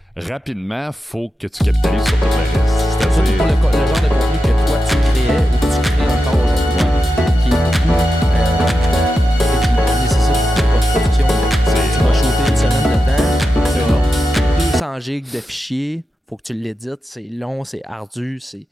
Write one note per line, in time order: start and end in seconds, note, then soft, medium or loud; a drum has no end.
1.60 14.80 F#5 medium
1.60 14.80 F#6 medium
1.60 kick loud
1.60 tambourine medium
1.74 tambourine soft
1.84 2.19 A1 medium
1.84 1.99 A2 medium
1.84 1.99 A3 medium
1.84 1.99 E4 medium
1.84 1.99 G#4 medium
1.84 1.99 C#5 medium
1.84 tambourine medium
1.98 tambourine soft
2.07 kick loud
2.07 clap loud
2.07 tambourine soft
2.22 2.53 A1 medium
2.22 2.33 A2 medium
2.22 2.33 A3 medium
2.22 2.33 E4 medium
2.22 2.33 G#4 medium
2.22 2.33 C#5 medium
2.31 tambourine medium
2.45 tambourine soft
2.54 3.00 A1 medium
2.54 3.00 A2 medium
2.54 3.00 A3 medium
2.54 3.00 E4 medium
2.54 3.00 G#4 medium
2.54 3.00 C#5 medium
2.54 kick loud
2.54 tambourine soft
2.68 tambourine soft
2.79 tambourine medium
2.93 tambourine soft
3.02 3.37 A1 medium
3.02 3.17 A2 medium
3.02 3.17 A3 medium
3.02 3.17 E4 medium
3.02 3.17 G#4 medium
3.02 3.17 C#5 loud
3.02 kick loud
3.02 clap loud
3.02 tambourine medium
3.26 tambourine medium
3.39 3.71 A1 medium
3.39 3.51 A2 medium
3.39 3.51 A3 medium
3.39 3.51 E4 medium
3.39 3.51 G#4 medium
3.39 3.51 E5 medium
3.39 tambourine soft
3.49 kick loud
3.49 tambourine soft
3.62 tambourine soft
3.73 4.08 A1 medium
3.73 3.88 A2 medium
3.73 3.88 A3 medium
3.73 3.88 E4 medium
3.73 3.88 G#4 medium
3.73 3.88 C#5 medium
3.73 tambourine medium
3.87 tambourine soft
3.96 kick loud
3.96 clap loud
3.96 tambourine soft
4.10 4.42 A1 medium
4.10 4.22 A2 medium
4.10 4.22 A3 medium
4.10 4.22 E4 medium
4.10 4.22 G#4 medium
4.10 4.22 C#5 medium
4.21 tambourine medium
4.34 tambourine soft
4.44 4.89 A1 medium
4.44 4.89 A2 medium
4.44 4.89 A3 medium
4.44 4.89 E4 medium
4.44 4.89 G#4 medium
4.44 4.89 C#5 medium
4.44 kick loud
4.44 tambourine medium
4.58 tambourine soft
4.67 tambourine medium
4.81 tambourine soft
4.91 5.26 A1 medium
4.91 5.06 D3 medium
4.91 5.06 A3 medium
4.91 5.06 E4 medium
4.91 5.06 G#4 medium
4.91 5.06 C#5 medium
4.91 kick loud
4.91 clap loud
4.91 tambourine soft
5.05 clap soft
5.15 tambourine medium
5.29 5.60 D2 medium
5.29 5.40 D3 medium
5.29 5.40 B3 medium
5.29 5.40 F#4 medium
5.29 5.40 A4 medium
5.29 5.40 E5 medium
5.29 tambourine soft
5.38 kick loud
5.38 tambourine soft
5.52 tambourine soft
5.62 5.97 D2 loud
5.62 5.77 D3 medium
5.62 5.77 B3 medium
5.62 5.77 F#4 medium
5.62 5.77 A4 medium
5.62 5.77 D5 medium
5.62 tambourine medium
5.76 tambourine soft
5.85 kick loud
5.85 clap loud
5.85 tambourine soft
6.00 6.31 D2 medium
6.00 6.11 D3 medium
6.00 6.11 B3 medium
6.00 6.11 F#4 medium
6.00 6.11 A4 medium
6.00 6.11 D5 medium
6.09 tambourine medium
6.24 tambourine soft
6.33 6.78 D2 medium
6.33 6.78 D3 medium
6.33 6.78 B3 medium
6.33 6.78 F#4 medium
6.33 6.78 A4 medium
6.33 6.78 D5 medium
6.33 kick loud
6.33 tambourine soft
6.47 tambourine soft
6.56 tambourine loud
6.71 tambourine soft
6.79 7.15 D2 medium
6.79 6.95 D3 medium
6.79 6.95 B3 medium
6.79 6.95 F#4 medium
6.79 6.95 A4 medium
6.79 6.95 D5 loud
6.79 kick loud
6.79 clap loud
6.79 tambourine medium
7.03 tambourine medium
7.18 7.24 E2 medium
7.18 7.26 E3 medium
7.18 7.26 B3 medium
7.18 7.26 F#4 medium
7.18 7.26 A4 medium
7.18 7.26 E5 medium
7.18 tambourine soft
7.27 kick loud
7.27 tambourine medium
7.42 tambourine soft
7.51 7.86 E2 loud
7.51 7.66 E3 medium
7.51 7.66 B3 medium
7.51 7.66 E4 medium
7.51 7.66 A4 medium
7.51 7.66 D5 medium
7.51 tambourine medium
7.65 tambourine soft
7.74 kick loud
7.74 clap loud
7.74 tambourine medium
7.88 8.20 E2 medium
7.88 8.00 E3 medium
7.88 8.00 B3 medium
7.88 8.00 E4 medium
7.88 8.00 A4 medium
7.88 8.00 D5 medium
7.99 tambourine medium
8.12 tambourine soft
8.22 8.57 E2 medium
8.22 8.57 E3 medium
8.22 8.57 B3 medium
8.22 8.57 E4 medium
8.22 8.57 A4 medium
8.22 8.57 D5 medium
8.22 kick loud
8.22 tambourine medium
8.35 tambourine soft
8.45 tambourine medium
8.59 8.91 E2 medium
8.59 8.90 E3 medium
8.59 8.90 B3 medium
8.59 8.90 E4 medium
8.59 8.90 A4 medium
8.59 8.90 D5 medium
8.59 tambourine soft
8.69 kick loud
8.69 clap loud
8.69 tambourine medium
8.83 clap soft
8.83 tambourine soft
8.93 9.05 E2 medium
8.93 9.08 B3 medium
8.93 9.08 E4 medium
8.93 9.08 A4 medium
8.93 9.08 C#5 medium
8.93 tambourine medium
9.06 tambourine soft
9.16 kick loud
9.16 tambourine soft
9.31 tambourine soft
9.40 9.75 A1 medium
9.40 9.55 A2 medium
9.40 9.55 A3 medium
9.40 9.55 E4 medium
9.40 9.55 G#4 medium
9.40 9.55 C#5 medium
9.40 open hi-hat medium
9.40 tambourine medium
9.54 tambourine soft
9.63 kick loud
9.63 clap loud
9.63 tambourine soft
9.77 10.09 A1 medium
9.77 9.89 A2 medium
9.77 9.89 A3 medium
9.77 9.89 E4 medium
9.77 9.89 G#4 medium
9.77 9.89 C#5 loud
9.87 cross-stick medium
9.87 open hi-hat loud
9.87 tambourine medium
10.01 tambourine soft
10.11 10.56 A1 medium
10.11 10.56 A2 medium
10.11 10.56 A3 medium
10.11 10.56 E4 medium
10.11 10.56 G#4 medium
10.11 10.56 C#5 medium
10.11 kick loud
10.11 tambourine soft
10.26 tambourine soft
10.34 open hi-hat medium
10.34 tambourine medium
10.48 tambourine soft
10.58 10.93 A1 medium
10.58 10.73 A2 medium
10.58 10.73 A3 medium
10.58 10.73 E4 medium
10.58 10.73 G#4 medium
10.58 10.73 C#5 loud
10.58 kick loud
10.58 clap loud
10.58 tambourine soft
10.81 open hi-hat loud
10.81 tambourine medium
10.96 11.27 A1 medium
10.96 11.07 A2 medium
10.96 11.07 A3 medium
10.96 11.07 E4 medium
10.96 11.07 G#4 medium
10.96 11.07 E5 medium
10.96 tambourine soft
11.05 kick loud
11.05 tambourine soft
11.19 tambourine soft
11.29 11.64 A1 medium
11.29 11.44 A2 medium
11.29 11.44 A3 medium
11.29 11.44 E4 medium
11.29 11.44 G#4 medium
11.29 11.44 C#5 medium
11.29 open hi-hat medium
11.29 tambourine medium
11.43 cross-stick medium
11.43 tambourine soft
11.52 kick loud
11.52 clap loud
11.52 tambourine soft
11.66 11.98 A1 medium
11.66 11.78 A2 medium
11.66 11.78 A3 medium
11.66 11.78 E4 medium
11.66 11.78 G#4 medium
11.66 11.78 C#5 loud
11.75 open hi-hat loud
11.75 tambourine medium
11.91 tambourine soft
12.00 12.45 A1 medium
12.00 12.45 A2 medium
12.00 12.45 A3 medium
12.00 12.45 E4 medium
12.00 12.45 G#4 medium
12.00 12.45 C#5 medium
12.00 kick loud
12.00 tambourine soft
12.14 tambourine soft
12.23 open hi-hat medium
12.23 tambourine medium
12.38 tambourine soft
12.47 12.82 A2 medium
12.47 12.62 D3 medium
12.47 12.62 A3 medium
12.47 12.62 E4 medium
12.47 12.62 G#4 medium
12.47 12.62 C#5 loud
12.47 kick loud
12.47 clap loud
12.47 tambourine medium
12.61 clap soft
12.71 cross-stick medium
12.71 open hi-hat medium
12.71 tambourine medium
12.84 13.16 D2 medium
12.84 12.96 D3 medium
12.84 12.96 B3 medium
12.84 12.96 F#4 medium
12.84 12.96 A4 medium
12.84 12.96 E5 medium
12.84 tambourine soft
12.94 kick loud
12.94 tambourine soft
13.08 tambourine soft
13.18 13.53 D2 medium
13.18 13.33 D3 medium
13.18 13.33 B3 medium
13.18 13.33 F#4 medium
13.18 13.33 A4 medium
13.18 13.33 D5 medium
13.18 open hi-hat medium
13.18 tambourine medium
13.32 tambourine soft
13.41 kick loud
13.41 clap loud
13.41 tambourine soft
13.55 13.87 D2 medium
13.55 13.67 D3 medium
13.55 13.67 B3 medium
13.55 13.67 F#4 medium
13.55 13.67 A4 medium
13.55 13.67 D5 medium
13.65 cross-stick medium
13.65 open hi-hat medium
13.65 tambourine medium
13.80 tambourine soft
13.89 14.34 D2 medium
13.89 14.34 D3 medium
13.89 14.34 B3 medium
13.89 14.34 F#4 medium
13.89 14.34 A4 medium
13.89 14.34 D5 medium
13.89 kick loud
13.89 tambourine soft
14.04 tambourine soft
14.12 open hi-hat medium
14.12 tambourine medium
14.27 tambourine soft
14.36 14.71 D2 medium
14.36 14.51 D3 medium
14.36 14.51 B3 medium
14.36 14.51 F#4 medium
14.36 14.51 A4 medium
14.36 14.51 D5 loud
14.36 kick loud
14.36 clap loud
14.36 tambourine soft
14.60 open hi-hat medium
14.60 tambourine medium
14.73 14.80 E2 loud
14.73 14.80 E3 medium
14.73 14.80 B3 medium
14.73 14.80 F#4 medium
14.73 14.80 A4 medium
14.73 14.80 E5 medium
14.73 tambourine soft